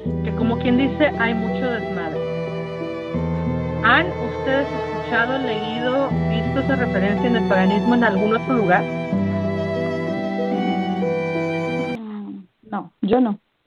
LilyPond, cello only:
\new Staff \with { instrumentName = "Cello" } { \clef bass \time 3/4 \key e \minor \tempo 4 = 61 g4 fis8 e4. | dis2. | e8 fis4. e4 | e4 g8 fis8 e4 | }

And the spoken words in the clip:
que como quien dice, hay mucho desmadre. ¿Han ustedes escuchado, leído, visto esa referencia en el paganismo en algún otro lugar? Mm, No, yo no.